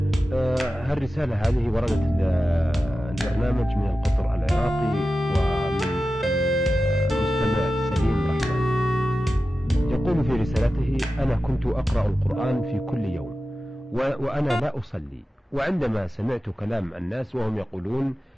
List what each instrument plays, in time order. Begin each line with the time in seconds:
Already playing: fretless electric bass G1, reed electric piano G3 D4 F4 A4 A#4
0.14 fretless electric bass F1, kick, closed hi-hat
0.57 finger snap, closed hi-hat
1.45 fretless electric bass F1, kick, closed hi-hat
1.85 fretless electric bass E1, reed electric piano E3 A#3 D4, closed hi-hat
1.90 reed electric piano G4 E5
2.74 fretless electric bass A#1, kick, closed hi-hat
3.16 fretless electric bass A1, reed electric piano A2 A3 C#4, closed hi-hat
3.20 reed electric piano G4 E5, finger snap
3.62 reed electric piano G5
4.05 fretless electric bass A1, reed electric piano E5, kick, closed hi-hat
4.43 reed electric piano D3 A3
4.49 fretless electric bass D2, reed electric piano C4 F4, tenor saxophone F4, kick, closed hi-hat
4.54 reed electric piano E5
4.93 tenor saxophone G4
5.35 fretless electric bass C2, kick, closed hi-hat
5.79 tenor saxophone A4, finger snap, closed hi-hat
6.23 tenor saxophone C5
6.66 fretless electric bass G1, kick, closed hi-hat
7.06 reed electric piano C3 A#3 D4, closed hi-hat
7.10 fretless electric bass C2, reed electric piano D#4 C5, tenor saxophone A4
7.91 tenor saxophone A4
7.96 fretless electric bass D#2, tenor saxophone G4, kick, closed hi-hat
8.37 fretless electric bass B1, reed electric piano B2 A3 C#4, closed hi-hat
8.41 reed electric piano D#4 G#4, tenor saxophone F#4, finger snap
9.27 fretless electric bass F1, kick, closed hi-hat
9.64 reed electric piano D3 A#3
9.70 fretless electric bass A#1, reed electric piano C4 D4, kick, closed hi-hat
9.76 reed electric piano A4
10.56 fretless electric bass A1, kick, closed hi-hat
10.99 finger snap, closed hi-hat
11.87 fretless electric bass G1, kick, closed hi-hat
12.25 reed electric piano C3 C4
12.31 reed electric piano D4 E5
12.37 reed electric piano A#4
14.50 tenor saxophone F4